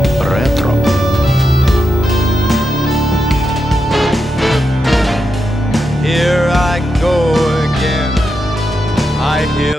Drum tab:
HH |oooooooo|oooooooo|oooooooo|
SD |--o---o-|--o---oo|--o---o-|
BD |oo--o---|oo--o---|oo--o---|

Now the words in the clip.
ретро. Here I go again. I hear